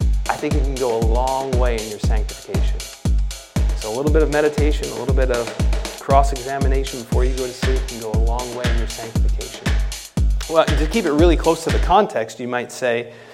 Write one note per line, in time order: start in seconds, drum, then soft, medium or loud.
0.00 kick loud
0.00 closed hi-hat medium
0.00 ride medium
0.13 closed hi-hat soft
0.26 snare soft
0.26 open hi-hat loud
0.26 ride medium
0.39 snare soft
0.39 closed hi-hat soft
0.51 kick loud
0.51 snare loud
0.51 closed hi-hat medium
0.51 ride medium
0.64 closed hi-hat soft
0.77 open hi-hat loud
0.77 ride medium
0.90 snare soft
1.02 kick loud
1.02 closed hi-hat medium
1.02 ride medium
1.15 closed hi-hat soft
1.15 ride soft
1.27 open hi-hat loud
1.27 ride medium
1.41 snare soft
1.41 closed hi-hat soft
1.53 kick loud
1.53 snare loud
1.53 closed hi-hat medium
1.53 ride medium
1.66 closed hi-hat medium
1.78 open hi-hat medium
1.78 open hi-hat loud
1.91 closed hi-hat soft
2.04 kick loud
2.04 closed hi-hat medium
2.04 ride medium
2.17 closed hi-hat soft
2.29 open hi-hat loud
2.29 ride medium
2.42 closed hi-hat soft
2.54 kick loud
2.54 snare loud
2.54 closed hi-hat medium
2.54 ride medium
2.68 closed hi-hat soft
2.80 open hi-hat loud
2.80 ride medium
2.93 ride soft
3.05 kick loud
3.05 closed hi-hat medium
3.05 ride medium
3.18 ride soft
3.31 open hi-hat loud
3.31 ride medium
3.56 kick loud
3.56 snare loud
3.56 closed hi-hat medium
3.56 ride medium
3.69 snare medium
3.69 closed hi-hat medium
3.82 open hi-hat loud
3.82 ride medium
3.95 closed hi-hat medium
4.07 kick loud
4.07 closed hi-hat medium
4.07 ride medium
4.20 closed hi-hat soft
4.32 snare soft
4.32 open hi-hat loud
4.32 ride medium
4.46 snare soft
4.46 closed hi-hat soft
4.58 kick loud
4.58 snare loud
4.58 closed hi-hat medium
4.58 ride medium
4.71 closed hi-hat soft
4.83 open hi-hat loud
4.83 ride medium
4.96 snare soft
5.09 kick loud
5.09 closed hi-hat medium
5.09 ride medium
5.22 closed hi-hat soft
5.22 ride soft
5.34 snare loud
5.34 open hi-hat loud
5.34 ride medium
5.47 snare loud
5.47 closed hi-hat soft
5.47 ride medium
5.60 kick loud
5.60 snare loud
5.60 closed hi-hat medium
5.60 ride medium
5.73 snare loud
5.73 closed hi-hat medium
5.73 ride medium
5.85 snare loud
5.85 open hi-hat loud
5.85 ride medium
5.98 closed hi-hat medium
6.10 kick loud
6.10 snare loud
6.10 closed hi-hat medium
6.10 ride medium
6.24 closed hi-hat soft
6.36 open hi-hat medium
6.36 ride medium
6.49 closed hi-hat soft
6.61 kick loud
6.61 closed hi-hat medium
6.61 ride medium
6.74 closed hi-hat soft
6.74 ride soft
6.87 open hi-hat loud
6.87 ride medium
7.00 closed hi-hat soft
7.12 kick loud
7.12 closed hi-hat medium
7.12 ride medium
7.12 crash medium
7.25 ride soft
7.38 open hi-hat loud
7.38 ride medium
7.63 kick loud
7.63 snare loud
7.63 clap loud
7.63 closed hi-hat medium
7.63 ride medium
7.76 snare medium
7.76 closed hi-hat medium
7.88 open hi-hat loud
7.88 ride medium
8.02 closed hi-hat medium
8.14 kick loud
8.14 closed hi-hat medium
8.14 ride medium
8.27 closed hi-hat soft
8.39 snare soft
8.39 open hi-hat loud
8.39 ride medium
8.52 snare soft
8.52 closed hi-hat soft
8.65 kick loud
8.65 snare loud
8.65 clap loud
8.65 closed hi-hat medium
8.65 ride medium
8.78 closed hi-hat soft
8.90 open hi-hat loud
8.90 ride medium
9.03 snare soft
9.15 kick loud
9.15 closed hi-hat medium
9.15 ride medium
9.29 closed hi-hat soft
9.29 ride soft
9.41 open hi-hat loud
9.41 ride medium
9.54 snare soft
9.54 closed hi-hat soft
9.66 kick loud
9.66 snare loud
9.66 clap loud
9.66 closed hi-hat medium
9.66 ride medium
9.80 closed hi-hat medium
9.92 open hi-hat medium
9.92 open hi-hat loud
10.05 closed hi-hat medium
10.17 kick loud
10.17 closed hi-hat medium
10.17 ride medium
10.30 closed hi-hat soft
10.43 open hi-hat loud
10.43 ride medium
10.56 closed hi-hat soft
10.68 kick loud
10.68 snare loud
10.68 clap loud
10.68 closed hi-hat medium
10.68 ride medium
10.81 closed hi-hat soft
10.93 open hi-hat loud
10.93 ride medium
11.07 ride soft
11.19 kick loud
11.19 closed hi-hat medium
11.19 ride medium
11.32 ride soft
11.44 open hi-hat loud
11.44 ride medium
11.70 kick loud
11.70 snare loud
11.70 clap loud
11.70 closed hi-hat medium
11.70 ride medium
11.83 snare medium
11.83 closed hi-hat medium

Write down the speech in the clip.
I think it can go a long way in your sanctification. So, a little bit of meditation, a little bit of cross examination before you go to sleep can go a long way in your sanctification. Well, to keep it really close to the context, you might say